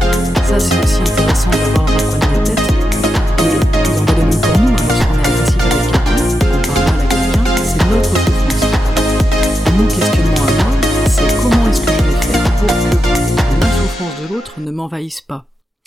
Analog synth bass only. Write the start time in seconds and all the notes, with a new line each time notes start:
0.01 F1
0.36 F2
0.71 F2
0.83 G#1
1.18 G#1
1.52 G#1
1.87 G#1
2.22 G#1
2.57 G#1
2.69 G#1
3.04 G#1
3.39 G#1
3.73 G#1
4.08 G#1
4.43 G#1
4.55 A#1
4.90 A#1
5.25 A#1
5.59 A#1
5.71 A#1
6.06 A#1
6.41 F1
6.76 F1
7.11 F1
7.45 F1
7.80 F2
8.15 F2
8.27 G#1
8.62 G#1
8.97 G#1
9.32 G#1
9.66 G#2
10.01 G#2
10.13 G#1
10.48 G#1
10.83 G#1
11.18 G#1
11.52 G#1
11.87 G#1
11.99 A#1
12.34 A#1
12.69 A#1
13.03 A#1
13.38 A#1
13.62 F1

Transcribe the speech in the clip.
Ça, c'est aussi intéressant de l'avoir dans un coin de notre tête, et il en va de même pour nous, hein, lorsqu'on est agressif avec quelqu'un, qu'on parle mal à quelqu'un, c'est notre souffrance qui parle. Et mon questionnement à moi, c'est comment est-ce que je vais faire pour que la souffrance de l'autre ne m'envahisse pas?